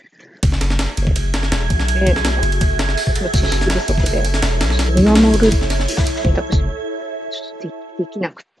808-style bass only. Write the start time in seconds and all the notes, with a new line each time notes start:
0.43 F#1
0.98 F#1
1.52 E1
1.70 B1
2.43 F#1
3.34 F#1
3.88 F#1
4.43 E1
4.61 B1
5.33 F#1
6.25 F#1
6.52 F#1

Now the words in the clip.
えー、ですね、なんか、私の知識不足で、ちょっと見守るっていう選択肢がちょっとでできなく